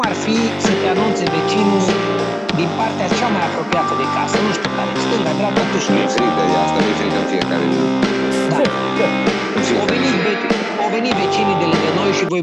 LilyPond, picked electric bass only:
\new Staff \with { instrumentName = "Picked electric bass" } { \clef bass \time 4/4 \key g \minor \tempo 4 = 98 g,,8 g,,4 g,,16 r16 bes,,2 | g,,2 g,,4. c,8 | c,8 c,4 c,16 r16 ees,2 | c,2 c,4. aes,,8 |
g,,8 r4. g,,2 | }